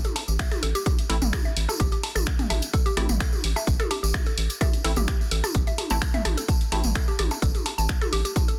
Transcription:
0.04 synth arpeggio sound A4, closed hi-hat, high tom, tambourine
0.16 open hi-hat, percussion blips
0.28 analog synth bass A1, tambourine
0.39 synth arpeggio sound E5, finger snap, kick, closed hi-hat, tambourine
0.52 closed hi-hat, high tom, tambourine, percussion blips
0.63 analog synth bass A1, synth arpeggio sound A4, open hi-hat
0.75 synth arpeggio sound G4, closed hi-hat, tambourine
0.86 synth arpeggio sound G4, kick, closed hi-hat, high tom, tambourine
0.99 closed hi-hat, tambourine
1.09 analog synth bass A1, synth stab A3 C4 E4, synth arpeggio sound A4, open hi-hat
1.22 analog synth bass A1, mid tom, tambourine
1.33 finger snap, kick, closed hi-hat, high tom, tambourine, percussion blips
1.45 synth arpeggio sound E5, tambourine
1.56 analog synth bass A1, open hi-hat
1.69 synth arpeggio sound A4, high tom, tambourine, percussion blips
1.80 analog synth bass A1, synth arpeggio sound G4, kick, closed hi-hat, tambourine
1.92 synth arpeggio sound G4, closed hi-hat, tambourine
2.03 open hi-hat, percussion blips
2.15 analog synth bass A1, synth arpeggio sound A4, high tom, tambourine, percussion blips
2.27 finger snap, kick, closed hi-hat
2.39 closed hi-hat, mid tom, tambourine
2.50 analog synth bass A1, synth arpeggio sound E5, open hi-hat, high tom, percussion blips
2.62 closed hi-hat, tambourine
2.73 synth arpeggio sound A4, kick, closed hi-hat, tambourine
2.86 synth arpeggio sound G4, closed hi-hat, tambourine
2.97 analog synth bass A1, synth stab A3 C4 E4, synth arpeggio sound G4, open hi-hat, high tom, percussion blips
3.09 analog synth bass A1, mid tom, tambourine
3.20 synth arpeggio sound A4, finger snap, kick, closed hi-hat, tambourine
3.33 high tom, tambourine
3.44 analog synth bass A1, open hi-hat
3.56 synth arpeggio sound E5, tambourine, percussion blips
3.67 analog synth bass A1, kick, closed hi-hat, tambourine
3.79 synth arpeggio sound A4, closed hi-hat, high tom, tambourine, percussion blips
3.91 synth arpeggio sound G4, open hi-hat, percussion blips
4.03 analog synth bass A1, synth arpeggio sound G4, tambourine
4.14 finger snap, kick, closed hi-hat, high tom
4.26 synth arpeggio sound A4, closed hi-hat, tambourine
4.38 analog synth bass A1, open hi-hat
4.50 closed hi-hat, tambourine
4.61 synth arpeggio sound E5, kick, closed hi-hat, high tom, tambourine, percussion blips
4.73 closed hi-hat, tambourine
4.84 analog synth bass A1, synth stab A3 C4 E4, synth arpeggio sound A4, open hi-hat
4.96 analog synth bass A1, synth arpeggio sound G4, mid tom, high tom, tambourine
5.08 synth arpeggio sound G4, finger snap, kick, closed hi-hat, tambourine
5.21 tambourine
5.31 analog synth bass A1, synth arpeggio sound A4, open hi-hat
5.44 high tom, tambourine, percussion blips
5.54 analog synth bass A1, kick, closed hi-hat, tambourine
5.67 synth arpeggio sound E5, closed hi-hat, tambourine
5.78 open hi-hat, high tom, percussion blips
5.90 analog synth bass A1, synth stab A3 C4 E4, synth arpeggio sound A5, tambourine
6.02 finger snap, kick, closed hi-hat, tambourine
6.14 synth arpeggio sound E5, closed hi-hat, mid tom, tambourine
6.25 analog synth bass A1, open hi-hat, high tom, percussion blips
6.37 synth arpeggio sound A4, closed hi-hat, tambourine
6.48 kick, closed hi-hat, tambourine
6.61 closed hi-hat, tambourine
6.72 analog synth bass A1, synth stab A3 C4 E4, synth arpeggio sound A5, open hi-hat, high tom
6.84 analog synth bass A1, mid tom, tambourine
6.95 synth arpeggio sound A4, finger snap, kick, closed hi-hat
7.08 synth arpeggio sound G4, tambourine
7.19 analog synth bass A1, synth arpeggio sound G4, open hi-hat, high tom, percussion blips
7.31 tambourine, percussion blips
7.42 analog synth bass A1, synth arpeggio sound A4, kick, closed hi-hat, tambourine
7.55 closed hi-hat, high tom, tambourine
7.66 open hi-hat, percussion blips
7.78 analog synth bass A1, synth arpeggio sound A5, tambourine
7.89 finger snap, kick, closed hi-hat, tambourine
8.01 synth arpeggio sound A4, closed hi-hat, high tom, tambourine, percussion blips
8.13 analog synth bass A1, synth arpeggio sound G4, open hi-hat
8.25 synth arpeggio sound G4, closed hi-hat, tambourine
8.36 kick, closed hi-hat, high tom, tambourine
8.48 synth arpeggio sound A4, closed hi-hat, tambourine

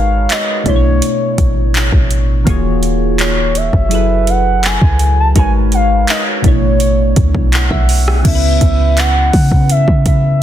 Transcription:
Already playing: 808-style bass G#1, synth keys G#3 D#4 F#4 A#4 B4 C#5, soft synth lead F5
0.30 soft synth lead D#5, clap, closed hi-hat
0.63 808-style bass B1, synth keys B2 A3 D4, soft synth lead C#5, kick, closed hi-hat
0.68 synth keys E4 C5
0.76 synth keys C#5
1.02 closed hi-hat
1.38 808-style bass A1, kick, closed hi-hat
1.75 clap, closed hi-hat
1.92 808-style bass A1, kick
2.11 closed hi-hat
2.44 808-style bass D#1, synth keys D#3 A#3 F4 F#4, kick, closed hi-hat
2.49 synth keys G#4 C#5
2.83 closed hi-hat
3.19 soft synth lead C#5, clap, closed hi-hat
3.55 soft synth lead E5, closed hi-hat
3.73 808-style bass F#1, kick
3.89 synth keys F#3 E4 G#4, closed hi-hat
3.93 synth keys A4 B4
4.27 soft synth lead F#5, closed hi-hat
4.63 soft synth lead G#5, clap, closed hi-hat
4.82 808-style bass C#2, kick
4.99 closed hi-hat
5.20 soft synth lead A5
5.35 808-style bass G#1, synth keys G#3 D#4 F#4 A#4 B4 C#5, soft synth lead G#5, kick, closed hi-hat
5.72 soft synth lead F5, closed hi-hat
6.08 soft synth lead D#5, clap, closed hi-hat
6.42 808-style bass A1, synth keys B2 A3 D4, kick, closed hi-hat
6.46 synth keys E4 C#5, soft synth lead C#5
6.80 closed hi-hat
7.16 808-style bass D2, kick, closed hi-hat
7.35 808-style bass B1, kick
7.53 synth keys F#5, clap, closed hi-hat
7.71 808-style bass B1, synth keys E5, kick
7.89 open hi-hat
8.08 cross-stick
8.23 808-style bass C#2, synth keys C#3 B3 C#4, soft synth lead E5, kick, closed hi-hat, crash
8.27 synth keys E4 A4
8.35 synth keys B4
8.61 808-style bass C#2, kick, closed hi-hat
8.97 soft synth lead F#5, clap, closed hi-hat
9.33 808-style bass C#3, kick, open hi-hat
9.52 kick
9.70 soft synth lead E5, closed hi-hat
9.88 808-style bass C#3, kick
10.06 soft synth lead E5, kick, closed hi-hat

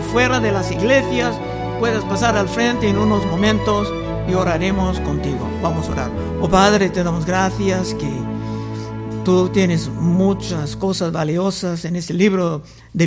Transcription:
Already playing: viola section E3 E4
0.08 double bass section A1, violin section A3 C#5 B5, cello section F#4
0.20 violin section C#4
0.30 violin section E4 A5
0.40 violin section A4
0.50 violin section E4 G#5
0.62 violin section C#4 F#5
0.72 violin section A3 A5, cello section E4
0.85 violin section C#4
0.95 violin section E4, cello section F#4
1.07 violin section A4
1.17 violin section E4, cello section E4
1.31 violin section C#4
1.39 double bass section A1, viola section F#3 D4, cello section D4, violin section B4 D5 F#5
1.61 viola section F#3 D4, violin section B4 D5
1.83 viola section F#3 D4, violin section B4 D5 B5
1.99 violin section B5
2.05 double bass section A1, viola section F#3 D4, violin section B4 D5 A5
2.27 viola section F#3 D4, violin section B4 D5
2.49 viola section F#3 D4, violin section B4 D5 A5
2.70 double bass section G#1, viola section E3 E4, cello section E4, violin section B4 D5 B5
2.92 viola section E3 E4, cello section F#4, violin section B4 D5
3.14 viola section E3 E4, cello section G#4, violin section B4 D5
3.37 double bass section G#1, viola section E3 E4, cello section E4, violin section B4 D5 C#6
3.58 viola section E3 E4, violin section B4 D5 B5
3.79 viola section E3 E4, violin section B4 D5 D6
4.02 double bass section A1, viola section E3 E4, violin section A4 C#5 E5
4.24 viola section E3 E4, violin section A4 C#5 F#5
4.47 viola section E3 E4, violin section A4 C#5 G#5
4.59 violin section A5
4.70 double bass section D2, viola section F#3 D4, violin section F#4 B4 B5, cello section F#4
4.93 viola section F#3 D4, violin section F#4 B4 G#5
5.16 viola section F#3 D4, violin section F#4 B4 F#5
5.39 double bass section E2, viola section A3 D4, violin section E4 B4 E5, cello section A4
5.62 viola section A3 D4, violin section E4 B4
5.86 viola section A3 D4, violin section E4 B4 D5
6.11 double bass section E2, viola section G#3 D4, violin section E4 B4, cello section G#4
6.36 viola section G#3 D4, violin section E4 B4
6.61 viola section G#3 D4, violin section E4 B4
6.86 double bass section A1, cello section A2, viola section A3 C#4, violin section E4 A4

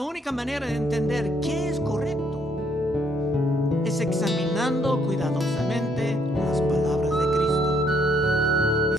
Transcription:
0.31 steel-string acoustic guitar D2
0.69 steel-string acoustic guitar D3
1.06 steel-string acoustic guitar F#3
1.45 steel-string acoustic guitar E4
1.81 steel-string acoustic guitar A2
2.19 steel-string acoustic guitar E4
2.58 steel-string acoustic guitar A3
2.94 steel-string acoustic guitar D3
3.34 steel-string acoustic guitar C#3
3.71 steel-string acoustic guitar E3
4.07 steel-string acoustic guitar F#3
4.27 steel-string acoustic guitar A3
4.46 steel-string acoustic guitar E4
4.85 steel-string acoustic guitar C#3
5.22 steel-string acoustic guitar D4
5.40 steel-string acoustic guitar E4
5.59 steel-string acoustic guitar B2
5.98 steel-string acoustic guitar C#3
6.34 steel-string acoustic guitar D2 D3 F#3 A3 E4
6.74 steel-string acoustic guitar F#3
7.11 steel-string acoustic guitar A3, tin whistle E6
7.48 steel-string acoustic guitar D3 F#3
7.86 steel-string acoustic guitar A3, tin whistle F#6
8.23 steel-string acoustic guitar A2 F#3
8.60 steel-string acoustic guitar A2

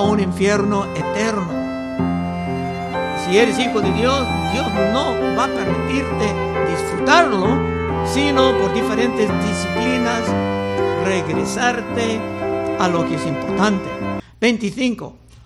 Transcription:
0.04 grand piano F2
0.53 grand piano C3, violin C5
1.01 grand piano A4 C5
1.50 grand piano C4, violin E5
1.97 grand piano F2, cello C4, violin F5
2.46 grand piano C3
2.93 cello D4, grand piano A4 C5, violin G5
3.38 grand piano C4
3.62 violin F5
3.83 grand piano E2, cello E4, violin G5
4.29 grand piano E3
4.74 grand piano G4 C5, cello G4, violin E5
5.21 grand piano C4, violin D5
5.66 grand piano E2, cello A4, violin C5
6.11 grand piano E3, cello G4
6.54 grand piano G4 C5, cello A4
6.99 grand piano C4, cello G4
7.44 grand piano E2, cello A4
7.89 grand piano E3, cello G4, violin B4
8.35 grand piano G4 C5
8.81 grand piano C4, violin C5
9.28 grand piano F2, cello F4, violin D5
9.75 grand piano F4 A4, cello A4
10.27 grand piano G2, cello G4, violin B4
10.77 grand piano F4 G4, cello F4
11.33 grand piano C2, cello E4, violin C5
11.89 grand piano G2
12.41 grand piano E4 G4
12.95 grand piano C4
13.49 grand piano C2
14.01 grand piano G2

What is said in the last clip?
un infierno eterno. Y si eres hijo de Dios, Dios no va a permitirte disfrutarlo, sino por diferentes disciplinas regresarte a lo que es importante. 25.